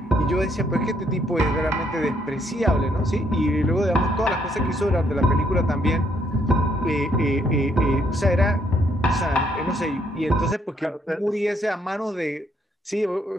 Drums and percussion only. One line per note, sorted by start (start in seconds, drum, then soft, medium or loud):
0.11 taiko loud
0.11 taiko high medium
0.11 high woodblock soft
0.27 taiko mid medium
0.43 taiko high medium
0.60 taiko mid medium
0.60 taiko high soft
0.75 taiko mid medium
0.75 taiko high medium
0.75 high woodblock soft
1.07 taiko mid medium
1.07 taiko high soft
1.23 taiko high soft
1.39 taiko rim medium
1.39 taiko loud
1.39 taiko high medium
1.39 high woodblock soft
1.72 taiko rim medium
1.72 taiko high medium
1.72 high woodblock soft
2.04 taiko high medium
2.04 high woodblock soft
2.36 taiko high medium
2.51 taiko high medium
2.67 taiko loud
2.67 taiko low-mid medium
2.67 taiko high medium
2.67 high woodblock soft
2.99 taiko low-mid medium
2.99 taiko high medium
3.16 taiko high medium
3.31 taiko low-mid medium
3.31 taiko high medium
3.31 high woodblock soft
3.48 taiko low-mid medium
3.63 taiko low-mid medium
3.63 taiko high soft
3.79 taiko high medium
3.95 taiko rim medium
3.95 taiko medium
3.95 taiko high medium
3.95 high woodblock soft
4.27 taiko rim medium
4.27 high woodblock soft
4.59 taiko low-mid medium
4.59 taiko high medium
4.59 high woodblock soft
4.91 taiko low-mid medium
5.06 taiko high medium
5.22 taiko loud
5.22 taiko low-mid loud
5.22 taiko mid medium
5.22 taiko high medium
5.22 high woodblock medium
5.54 taiko low-mid medium
5.54 taiko mid medium
5.54 taiko high medium
5.70 taiko high soft
5.85 taiko low-mid medium
5.85 taiko mid medium
5.85 taiko high medium
5.85 high woodblock soft
6.17 taiko high medium
6.33 taiko low-mid medium
6.33 taiko mid medium
6.33 taiko high medium
6.49 taiko medium
6.49 taiko low-mid medium
6.49 taiko mid medium
6.49 taiko high medium
6.49 high woodblock medium
6.81 taiko high medium
6.81 high woodblock soft
7.12 taiko low-mid medium
7.12 taiko mid medium
7.12 taiko high medium
7.12 high woodblock soft
7.44 taiko low-mid medium
7.44 taiko mid medium
7.44 taiko high soft
7.60 taiko high soft
7.77 taiko loud
7.77 taiko high medium
7.77 high woodblock soft
7.93 taiko low-mid medium
8.09 taiko high soft
8.25 taiko low-mid medium
8.25 taiko high soft
8.40 taiko low-mid medium
8.40 taiko high medium
8.40 high woodblock soft
8.72 taiko low-mid medium
8.72 taiko high soft
8.88 taiko high soft
9.04 taiko rim medium
9.04 taiko loud
9.04 taiko high medium
9.04 high woodblock medium
9.36 taiko rim medium
9.36 taiko high soft
9.36 high woodblock soft
9.67 taiko high medium
9.67 high woodblock soft
9.98 taiko high soft
10.15 taiko high soft
10.30 taiko loud
10.30 taiko high medium
10.30 high woodblock medium
10.46 taiko mid medium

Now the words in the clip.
y yo decía, pues que este tipo es realmente despreciable, ¿no? Sí, y luego, digamos, todas las cosas que hizo durante la película también, o sea, era o sea, eh, no sé, y entonces pues que muriese a manos de, sí, o,